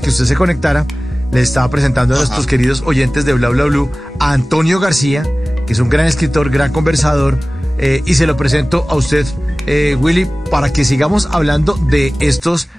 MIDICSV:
0, 0, Header, 1, 6, 480
1, 0, Start_track
1, 0, Tempo, 434783
1, 28, Time_signature, 4, 2, 24, 8
1, 13687, End_track
2, 0, Start_track
2, 0, Title_t, "Synth keys"
2, 0, Program_c, 0, 88
2, 0, Note_on_c, 0, 59, 76
2, 0, Note_on_c, 0, 71, 82
2, 32, Note_on_c, 0, 82, 101
2, 268, Note_off_c, 0, 71, 0
2, 272, Note_on_c, 0, 75, 87
2, 744, Note_off_c, 0, 59, 0
2, 747, Note_on_c, 0, 70, 81
2, 1230, Note_on_c, 0, 59, 67
2, 1454, Note_off_c, 0, 82, 0
2, 1467, Note_on_c, 0, 82, 94
2, 1709, Note_off_c, 0, 75, 0
2, 1945, Note_on_c, 0, 83, 105
2, 1947, Note_off_c, 0, 70, 0
2, 1947, Note_off_c, 0, 82, 0
2, 1948, Note_off_c, 0, 59, 0
2, 2187, Note_on_c, 0, 80, 85
2, 2673, Note_on_c, 0, 66, 88
2, 3147, Note_on_c, 0, 56, 78
2, 3376, Note_off_c, 0, 83, 0
2, 3389, Note_on_c, 0, 83, 93
2, 3627, Note_off_c, 0, 80, 0
2, 3849, Note_off_c, 0, 83, 0
2, 3862, Note_on_c, 0, 83, 102
2, 4106, Note_on_c, 0, 80, 82
2, 4110, Note_off_c, 0, 66, 0
2, 4583, Note_on_c, 0, 66, 72
2, 4587, Note_off_c, 0, 56, 0
2, 5068, Note_on_c, 0, 56, 69
2, 5295, Note_off_c, 0, 83, 0
2, 5308, Note_on_c, 0, 83, 90
2, 5547, Note_off_c, 0, 80, 0
2, 5785, Note_off_c, 0, 66, 0
2, 5787, Note_off_c, 0, 56, 0
2, 5788, Note_off_c, 0, 83, 0
2, 5789, Note_on_c, 0, 82, 108
2, 6031, Note_on_c, 0, 75, 88
2, 6507, Note_on_c, 0, 71, 89
2, 6979, Note_on_c, 0, 59, 79
2, 7211, Note_off_c, 0, 82, 0
2, 7224, Note_on_c, 0, 82, 95
2, 7469, Note_off_c, 0, 75, 0
2, 7698, Note_off_c, 0, 82, 0
2, 7711, Note_on_c, 0, 82, 101
2, 7947, Note_off_c, 0, 71, 0
2, 7952, Note_on_c, 0, 75, 84
2, 8423, Note_off_c, 0, 59, 0
2, 8426, Note_on_c, 0, 70, 88
2, 8909, Note_on_c, 0, 59, 70
2, 9134, Note_off_c, 0, 82, 0
2, 9148, Note_on_c, 0, 82, 94
2, 9389, Note_off_c, 0, 75, 0
2, 9625, Note_on_c, 0, 83, 109
2, 9627, Note_off_c, 0, 70, 0
2, 9627, Note_off_c, 0, 82, 0
2, 9628, Note_off_c, 0, 59, 0
2, 9865, Note_on_c, 0, 80, 86
2, 10353, Note_on_c, 0, 66, 89
2, 10825, Note_on_c, 0, 56, 73
2, 11055, Note_off_c, 0, 83, 0
2, 11068, Note_on_c, 0, 83, 98
2, 11306, Note_off_c, 0, 80, 0
2, 11529, Note_off_c, 0, 83, 0
2, 11543, Note_on_c, 0, 83, 109
2, 11785, Note_on_c, 0, 80, 90
2, 11790, Note_off_c, 0, 66, 0
2, 12262, Note_on_c, 0, 66, 75
2, 12266, Note_off_c, 0, 56, 0
2, 12748, Note_on_c, 0, 56, 78
2, 12975, Note_off_c, 0, 83, 0
2, 12989, Note_on_c, 0, 83, 95
2, 13226, Note_off_c, 0, 80, 0
2, 13465, Note_off_c, 0, 66, 0
2, 13467, Note_off_c, 0, 56, 0
2, 13468, Note_off_c, 0, 83, 0
2, 13468, Note_on_c, 0, 82, 107
2, 13687, Note_off_c, 0, 82, 0
2, 13687, End_track
3, 0, Start_track
3, 0, Title_t, "Felt piano"
3, 0, Program_c, 1, 0
3, 32, Note_on_c, 1, 70, 105
3, 481, Note_off_c, 1, 70, 0
3, 1465, Note_on_c, 1, 73, 85
3, 1694, Note_off_c, 1, 73, 0
3, 1712, Note_on_c, 1, 75, 88
3, 1938, Note_off_c, 1, 75, 0
3, 1958, Note_on_c, 1, 73, 88
3, 3829, Note_off_c, 1, 73, 0
3, 3866, Note_on_c, 1, 71, 107
3, 4318, Note_off_c, 1, 71, 0
3, 5789, Note_on_c, 1, 71, 107
3, 7664, Note_off_c, 1, 71, 0
3, 7713, Note_on_c, 1, 70, 105
3, 8161, Note_off_c, 1, 70, 0
3, 9147, Note_on_c, 1, 73, 89
3, 9375, Note_off_c, 1, 73, 0
3, 9388, Note_on_c, 1, 75, 93
3, 9616, Note_off_c, 1, 75, 0
3, 9633, Note_on_c, 1, 73, 89
3, 11506, Note_off_c, 1, 73, 0
3, 11543, Note_on_c, 1, 71, 105
3, 11996, Note_off_c, 1, 71, 0
3, 13471, Note_on_c, 1, 71, 115
3, 13687, Note_off_c, 1, 71, 0
3, 13687, End_track
4, 0, Start_track
4, 0, Title_t, "Ambient pad"
4, 0, Program_c, 2, 92
4, 0, Note_on_c, 2, 54, 75
4, 0, Note_on_c, 2, 59, 69
4, 0, Note_on_c, 2, 63, 81
4, 1908, Note_off_c, 2, 54, 0
4, 1909, Note_off_c, 2, 59, 0
4, 1948, Note_on_c, 2, 71, 88
4, 1950, Note_on_c, 2, 56, 77
4, 1950, Note_on_c, 2, 66, 71
4, 5744, Note_off_c, 2, 63, 0
4, 5749, Note_off_c, 2, 71, 0
4, 5750, Note_off_c, 2, 56, 0
4, 5750, Note_off_c, 2, 66, 0
4, 5787, Note_on_c, 2, 54, 77
4, 5787, Note_on_c, 2, 59, 72
4, 5788, Note_on_c, 2, 63, 89
4, 9589, Note_off_c, 2, 54, 0
4, 9589, Note_off_c, 2, 59, 0
4, 9589, Note_off_c, 2, 63, 0
4, 9628, Note_on_c, 2, 56, 80
4, 9628, Note_on_c, 2, 63, 70
4, 9628, Note_on_c, 2, 66, 74
4, 9629, Note_on_c, 2, 71, 91
4, 13429, Note_off_c, 2, 56, 0
4, 13429, Note_off_c, 2, 66, 0
4, 13430, Note_off_c, 2, 71, 0
4, 13471, Note_on_c, 2, 54, 81
4, 13471, Note_on_c, 2, 59, 73
4, 13687, Note_off_c, 2, 54, 0
4, 13687, Note_off_c, 2, 59, 0
4, 13687, Note_off_c, 2, 63, 0
4, 13687, End_track
5, 0, Start_track
5, 0, Title_t, "808-style bass"
5, 0, Program_c, 3, 38
5, 28, Note_on_c, 3, 35, 109
5, 258, Note_off_c, 3, 35, 0
5, 270, Note_on_c, 3, 35, 109
5, 626, Note_on_c, 3, 42, 99
5, 643, Note_off_c, 3, 35, 0
5, 741, Note_off_c, 3, 42, 0
5, 746, Note_on_c, 3, 35, 104
5, 1207, Note_off_c, 3, 35, 0
5, 1230, Note_on_c, 3, 35, 105
5, 1920, Note_off_c, 3, 35, 0
5, 1948, Note_on_c, 3, 32, 113
5, 2178, Note_off_c, 3, 32, 0
5, 2191, Note_on_c, 3, 32, 99
5, 2650, Note_off_c, 3, 32, 0
5, 2667, Note_on_c, 3, 32, 106
5, 3823, Note_off_c, 3, 32, 0
5, 3868, Note_on_c, 3, 32, 113
5, 4098, Note_off_c, 3, 32, 0
5, 4110, Note_on_c, 3, 32, 105
5, 4339, Note_off_c, 3, 32, 0
5, 4585, Note_on_c, 3, 32, 104
5, 4817, Note_off_c, 3, 32, 0
5, 5788, Note_on_c, 3, 35, 117
5, 6018, Note_off_c, 3, 35, 0
5, 6030, Note_on_c, 3, 35, 103
5, 6268, Note_on_c, 3, 42, 101
5, 6284, Note_off_c, 3, 35, 0
5, 6495, Note_off_c, 3, 42, 0
5, 6506, Note_on_c, 3, 35, 107
5, 7662, Note_off_c, 3, 35, 0
5, 7707, Note_on_c, 3, 35, 120
5, 7938, Note_off_c, 3, 35, 0
5, 7950, Note_on_c, 3, 35, 110
5, 8308, Note_on_c, 3, 42, 100
5, 8324, Note_off_c, 3, 35, 0
5, 8418, Note_off_c, 3, 42, 0
5, 8425, Note_on_c, 3, 35, 110
5, 8887, Note_off_c, 3, 35, 0
5, 8909, Note_on_c, 3, 35, 104
5, 9599, Note_off_c, 3, 35, 0
5, 9628, Note_on_c, 3, 32, 114
5, 9858, Note_off_c, 3, 32, 0
5, 9870, Note_on_c, 3, 32, 109
5, 10330, Note_off_c, 3, 32, 0
5, 10346, Note_on_c, 3, 32, 103
5, 11502, Note_off_c, 3, 32, 0
5, 11548, Note_on_c, 3, 32, 115
5, 11778, Note_off_c, 3, 32, 0
5, 11791, Note_on_c, 3, 32, 105
5, 12020, Note_off_c, 3, 32, 0
5, 12266, Note_on_c, 3, 32, 105
5, 12727, Note_off_c, 3, 32, 0
5, 12749, Note_on_c, 3, 32, 99
5, 12978, Note_off_c, 3, 32, 0
5, 12989, Note_on_c, 3, 35, 106
5, 13449, Note_off_c, 3, 35, 0
5, 13467, Note_on_c, 3, 35, 115
5, 13687, Note_off_c, 3, 35, 0
5, 13687, End_track
6, 0, Start_track
6, 0, Title_t, "Drums"
6, 28, Note_on_c, 9, 36, 108
6, 28, Note_on_c, 9, 42, 82
6, 138, Note_off_c, 9, 36, 0
6, 139, Note_off_c, 9, 42, 0
6, 270, Note_on_c, 9, 42, 81
6, 271, Note_on_c, 9, 36, 105
6, 380, Note_off_c, 9, 42, 0
6, 381, Note_off_c, 9, 36, 0
6, 508, Note_on_c, 9, 42, 72
6, 618, Note_off_c, 9, 42, 0
6, 746, Note_on_c, 9, 36, 100
6, 748, Note_on_c, 9, 46, 44
6, 856, Note_off_c, 9, 36, 0
6, 859, Note_off_c, 9, 46, 0
6, 989, Note_on_c, 9, 26, 103
6, 990, Note_on_c, 9, 42, 70
6, 1100, Note_off_c, 9, 26, 0
6, 1100, Note_off_c, 9, 42, 0
6, 1229, Note_on_c, 9, 36, 98
6, 1339, Note_off_c, 9, 36, 0
6, 1468, Note_on_c, 9, 42, 74
6, 1578, Note_off_c, 9, 42, 0
6, 1708, Note_on_c, 9, 42, 74
6, 1819, Note_off_c, 9, 42, 0
6, 1948, Note_on_c, 9, 36, 109
6, 1949, Note_on_c, 9, 42, 82
6, 2059, Note_off_c, 9, 36, 0
6, 2059, Note_off_c, 9, 42, 0
6, 2190, Note_on_c, 9, 42, 81
6, 2191, Note_on_c, 9, 36, 103
6, 2300, Note_off_c, 9, 42, 0
6, 2301, Note_off_c, 9, 36, 0
6, 2429, Note_on_c, 9, 42, 75
6, 2539, Note_off_c, 9, 42, 0
6, 2666, Note_on_c, 9, 36, 105
6, 2777, Note_off_c, 9, 36, 0
6, 2910, Note_on_c, 9, 26, 103
6, 2910, Note_on_c, 9, 42, 67
6, 3021, Note_off_c, 9, 26, 0
6, 3021, Note_off_c, 9, 42, 0
6, 3389, Note_on_c, 9, 42, 73
6, 3500, Note_off_c, 9, 42, 0
6, 3628, Note_on_c, 9, 42, 77
6, 3738, Note_off_c, 9, 42, 0
6, 3868, Note_on_c, 9, 36, 110
6, 3868, Note_on_c, 9, 42, 81
6, 3978, Note_off_c, 9, 36, 0
6, 3978, Note_off_c, 9, 42, 0
6, 4108, Note_on_c, 9, 42, 84
6, 4110, Note_on_c, 9, 36, 102
6, 4218, Note_off_c, 9, 42, 0
6, 4220, Note_off_c, 9, 36, 0
6, 4347, Note_on_c, 9, 42, 74
6, 4458, Note_off_c, 9, 42, 0
6, 4585, Note_on_c, 9, 36, 102
6, 4696, Note_off_c, 9, 36, 0
6, 5787, Note_on_c, 9, 36, 113
6, 5787, Note_on_c, 9, 42, 85
6, 5898, Note_off_c, 9, 36, 0
6, 5898, Note_off_c, 9, 42, 0
6, 6028, Note_on_c, 9, 42, 81
6, 6030, Note_on_c, 9, 36, 106
6, 6139, Note_off_c, 9, 42, 0
6, 6140, Note_off_c, 9, 36, 0
6, 6152, Note_on_c, 9, 37, 93
6, 6263, Note_off_c, 9, 37, 0
6, 6267, Note_on_c, 9, 42, 78
6, 6378, Note_off_c, 9, 42, 0
6, 6505, Note_on_c, 9, 36, 104
6, 6615, Note_off_c, 9, 36, 0
6, 6748, Note_on_c, 9, 26, 109
6, 6749, Note_on_c, 9, 42, 67
6, 6859, Note_off_c, 9, 26, 0
6, 6859, Note_off_c, 9, 42, 0
6, 7112, Note_on_c, 9, 37, 86
6, 7223, Note_off_c, 9, 37, 0
6, 7227, Note_on_c, 9, 42, 76
6, 7338, Note_off_c, 9, 42, 0
6, 7468, Note_on_c, 9, 42, 78
6, 7578, Note_off_c, 9, 42, 0
6, 7707, Note_on_c, 9, 36, 112
6, 7707, Note_on_c, 9, 42, 85
6, 7817, Note_off_c, 9, 36, 0
6, 7818, Note_off_c, 9, 42, 0
6, 7948, Note_on_c, 9, 42, 78
6, 7949, Note_on_c, 9, 36, 104
6, 8058, Note_off_c, 9, 42, 0
6, 8060, Note_off_c, 9, 36, 0
6, 8186, Note_on_c, 9, 42, 79
6, 8297, Note_off_c, 9, 42, 0
6, 8425, Note_on_c, 9, 36, 107
6, 8427, Note_on_c, 9, 46, 44
6, 8535, Note_off_c, 9, 36, 0
6, 8537, Note_off_c, 9, 46, 0
6, 8669, Note_on_c, 9, 26, 108
6, 8669, Note_on_c, 9, 42, 69
6, 8779, Note_off_c, 9, 26, 0
6, 8780, Note_off_c, 9, 42, 0
6, 8909, Note_on_c, 9, 36, 99
6, 9019, Note_off_c, 9, 36, 0
6, 9148, Note_on_c, 9, 42, 75
6, 9259, Note_off_c, 9, 42, 0
6, 9388, Note_on_c, 9, 42, 74
6, 9499, Note_off_c, 9, 42, 0
6, 9628, Note_on_c, 9, 36, 110
6, 9628, Note_on_c, 9, 42, 85
6, 9738, Note_off_c, 9, 36, 0
6, 9739, Note_off_c, 9, 42, 0
6, 9869, Note_on_c, 9, 42, 86
6, 9870, Note_on_c, 9, 36, 106
6, 9979, Note_off_c, 9, 42, 0
6, 9981, Note_off_c, 9, 36, 0
6, 9992, Note_on_c, 9, 37, 92
6, 10102, Note_off_c, 9, 37, 0
6, 10107, Note_on_c, 9, 42, 79
6, 10217, Note_off_c, 9, 42, 0
6, 10345, Note_on_c, 9, 36, 102
6, 10456, Note_off_c, 9, 36, 0
6, 10589, Note_on_c, 9, 26, 108
6, 10589, Note_on_c, 9, 42, 70
6, 10699, Note_off_c, 9, 26, 0
6, 10700, Note_off_c, 9, 42, 0
6, 10953, Note_on_c, 9, 37, 89
6, 11063, Note_off_c, 9, 37, 0
6, 11068, Note_on_c, 9, 42, 81
6, 11178, Note_off_c, 9, 42, 0
6, 11307, Note_on_c, 9, 42, 78
6, 11418, Note_off_c, 9, 42, 0
6, 11548, Note_on_c, 9, 36, 107
6, 11548, Note_on_c, 9, 42, 85
6, 11658, Note_off_c, 9, 36, 0
6, 11658, Note_off_c, 9, 42, 0
6, 11789, Note_on_c, 9, 42, 84
6, 11790, Note_on_c, 9, 36, 104
6, 11900, Note_off_c, 9, 42, 0
6, 11901, Note_off_c, 9, 36, 0
6, 11912, Note_on_c, 9, 37, 90
6, 12023, Note_off_c, 9, 37, 0
6, 12027, Note_on_c, 9, 42, 77
6, 12138, Note_off_c, 9, 42, 0
6, 12265, Note_on_c, 9, 36, 104
6, 12376, Note_off_c, 9, 36, 0
6, 12508, Note_on_c, 9, 26, 109
6, 12508, Note_on_c, 9, 42, 70
6, 12618, Note_off_c, 9, 26, 0
6, 12618, Note_off_c, 9, 42, 0
6, 12748, Note_on_c, 9, 36, 100
6, 12859, Note_off_c, 9, 36, 0
6, 12986, Note_on_c, 9, 42, 77
6, 12989, Note_on_c, 9, 36, 95
6, 13096, Note_off_c, 9, 42, 0
6, 13099, Note_off_c, 9, 36, 0
6, 13227, Note_on_c, 9, 42, 68
6, 13287, Note_off_c, 9, 42, 0
6, 13287, Note_on_c, 9, 42, 67
6, 13346, Note_off_c, 9, 42, 0
6, 13346, Note_on_c, 9, 42, 65
6, 13406, Note_off_c, 9, 42, 0
6, 13406, Note_on_c, 9, 42, 66
6, 13466, Note_off_c, 9, 42, 0
6, 13466, Note_on_c, 9, 42, 86
6, 13467, Note_on_c, 9, 36, 112
6, 13577, Note_off_c, 9, 42, 0
6, 13578, Note_off_c, 9, 36, 0
6, 13687, End_track
0, 0, End_of_file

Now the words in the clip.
que usted se conectara, le estaba presentando a Ajá. nuestros queridos oyentes de Bla Bla Blue a Antonio García, que es un gran escritor, gran conversador, eh, y se lo presento a usted, eh, Willy, para que sigamos hablando de estos